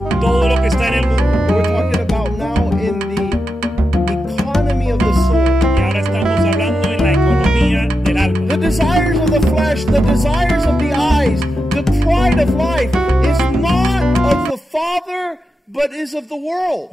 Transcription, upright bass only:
0.10 0.81 C2 medium
0.87 1.30 C2 medium
1.33 2.04 F2 loud
2.09 2.38 A#1 medium
2.40 2.54 C2 medium
2.55 3.26 D#2 medium
3.32 3.75 D#2 medium
3.78 4.49 D2 medium
4.54 4.97 G1 medium
5.00 5.71 C2 medium
5.77 6.19 G2 loud
6.23 6.93 F#2 medium
6.99 7.41 C#2 loud
7.44 8.15 B1 loud
8.20 8.63 F#2 loud
8.66 9.37 A1 loud
9.41 9.85 D2 medium
9.87 10.59 G1 medium
10.64 11.07 D2 medium
11.10 11.81 D2 loud
11.86 12.29 G1 loud
12.32 13.03 C2 medium
13.08 13.51 C2 loud
13.54 14.25 B1 loud
14.30 14.50 E2 medium

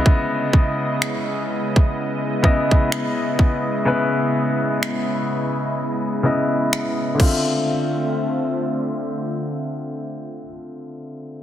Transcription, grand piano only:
0.00 1.11 C#3 medium
0.00 1.12 B3 medium
0.00 1.12 E4 medium
0.00 1.13 D#5 medium
2.43 3.59 C#3 medium
2.43 3.60 B3 medium
2.43 3.60 E4 medium
2.43 3.61 D#5 medium
3.85 5.38 C#3 medium
3.85 5.39 B3 medium
3.85 5.39 E4 medium
3.85 5.40 B4 medium
6.23 7.19 C#3 medium
6.23 7.20 B3 medium
6.23 7.20 E4 medium
6.23 7.20 D#5 medium
7.15 10.40 D3 medium
7.15 10.44 C4 medium
7.21 10.47 F4 medium
7.21 10.50 E5 medium

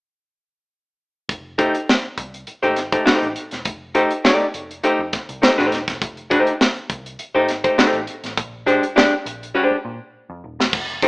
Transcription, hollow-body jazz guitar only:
1.58 1.75 A3 medium
1.58 1.75 D#4 medium
1.58 1.75 G4 medium
1.58 1.76 C5 medium
2.63 2.79 A3 medium
2.63 2.78 D#4 medium
2.63 2.78 G4 medium
2.63 2.78 C5 medium
2.92 3.04 A3 medium
2.92 3.04 D#4 medium
2.92 3.04 G4 soft
2.92 3.04 C5 medium
3.05 3.26 A3 medium
3.05 3.27 D#4 medium
3.05 3.27 G4 medium
3.05 3.27 C5 medium
3.95 4.11 A3 medium
3.95 4.12 D#4 medium
3.95 4.12 G4 medium
3.95 4.12 C5 medium
4.25 4.45 A3 medium
4.25 4.45 D#4 medium
4.25 4.46 G4 medium
4.25 4.46 D5 medium
4.84 5.00 A3 medium
4.84 5.00 D#4 medium
4.84 5.01 G4 medium
4.84 5.01 C5 medium
5.42 5.55 A3 medium
5.42 5.56 D#4 medium
5.42 5.56 G4 medium
5.42 5.56 C5 medium
5.58 5.78 A3 medium
5.58 5.78 D#4 medium
5.58 5.78 G4 medium
5.58 5.77 C5 medium
6.30 6.51 A3 medium
6.30 6.51 D#4 medium
6.30 6.51 G4 medium
6.30 6.52 C5 medium
7.35 7.50 A3 medium
7.35 7.50 D#4 medium
7.35 7.50 G4 medium
7.35 7.50 C5 medium
7.64 7.76 A3 soft
7.64 7.76 D#4 medium
7.64 7.76 G4 medium
7.64 7.76 C5 medium
7.78 7.99 A3 medium
7.78 7.99 D#4 medium
7.78 7.99 G4 medium
7.78 7.99 C5 medium
8.66 8.83 G#3 medium
8.66 8.83 D4 medium
8.66 8.83 G4 medium
8.66 8.84 C5 medium
8.96 9.13 G#3 medium
8.96 9.13 D4 medium
8.96 9.13 G4 loud
8.96 9.13 D5 medium
9.55 9.75 G#3 medium
9.55 9.75 D4 medium
9.55 9.76 G4 medium
9.55 9.76 C5 medium
11.03 11.08 A3 medium
11.03 11.08 D#4 medium
11.03 11.08 G4 medium
11.03 11.08 C5 medium

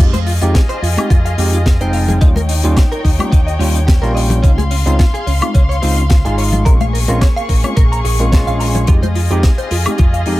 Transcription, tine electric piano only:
0.00 0.11 G#3 medium
0.00 0.11 C4 medium
0.00 0.11 D#4 medium
0.00 0.12 G4 medium
0.42 0.59 G#3 medium
0.42 0.59 C4 medium
0.42 0.60 D#4 medium
0.42 0.60 G4 loud
0.97 1.08 G#3 medium
0.97 1.08 C4 medium
0.97 1.08 D#4 medium
0.97 1.08 G4 medium
1.38 1.57 G#3 medium
1.38 1.57 C4 medium
1.38 1.57 D#4 medium
1.38 1.57 G4 medium
1.80 2.18 G#3 medium
1.80 2.18 C4 medium
1.80 2.18 D#4 medium
1.80 2.19 G5 loud
2.21 2.33 G3 medium
2.21 2.34 A#3 medium
2.21 2.34 C#4 medium
2.21 2.34 F4 medium
2.64 2.81 G3 medium
2.64 2.81 A#3 medium
2.64 2.82 C#4 medium
2.64 2.82 F4 loud
3.19 3.30 G3 medium
3.19 3.30 A#3 medium
3.19 3.30 C#4 medium
3.19 3.30 F4 medium
3.60 3.79 G3 medium
3.60 3.79 A#3 medium
3.60 3.79 C#4 medium
3.60 3.79 F4 medium
4.02 4.40 G3 loud
4.02 4.40 A#3 medium
4.02 4.40 C#4 medium
4.02 4.41 F4 loud
4.43 4.56 G#3 medium
4.43 4.56 C4 medium
4.43 4.56 D#4 medium
4.43 4.56 F4 medium
4.86 5.03 G#3 medium
4.86 5.04 C4 medium
4.86 5.04 D#4 medium
4.86 5.04 F4 loud
5.42 5.52 G#3 medium
5.42 5.52 C4 medium
5.42 5.52 D#4 medium
5.42 5.53 F4 medium
5.82 6.01 G#3 medium
5.82 6.01 C4 medium
5.82 6.01 D#4 medium
5.82 6.02 F4 medium
6.25 6.63 G#3 loud
6.25 6.63 D#4 medium
6.25 6.63 F4 loud
6.66 6.78 G#3 medium
6.66 6.78 C4 medium
6.66 6.78 C#4 medium
6.66 6.78 F4 medium
7.08 7.26 G#3 medium
7.08 7.26 C4 medium
7.08 7.26 C#4 medium
7.08 7.26 F4 loud
7.64 7.74 G#3 medium
7.64 7.75 C4 medium
7.64 7.75 C#4 medium
7.64 7.75 F4 medium
8.19 8.30 G#3 medium
8.19 8.30 C4 medium
8.19 8.30 C#4 medium
8.19 8.30 F4 medium
8.32 8.85 G#3 medium
8.32 8.85 C#4 medium
8.32 8.85 F4 loud
8.88 9.00 G#3 medium
8.88 9.00 C4 medium
8.88 9.00 D#4 medium
8.88 9.01 G4 medium
9.31 9.48 G#3 medium
9.31 9.48 C4 medium
9.31 9.48 D#4 medium
9.31 9.49 G4 loud
9.86 9.97 G#3 medium
9.86 9.97 C4 medium
9.86 9.97 D#4 medium
9.86 9.97 G4 medium
10.27 10.40 G#3 medium
10.27 10.40 C4 medium
10.27 10.40 D#4 medium
10.27 10.40 G4 medium

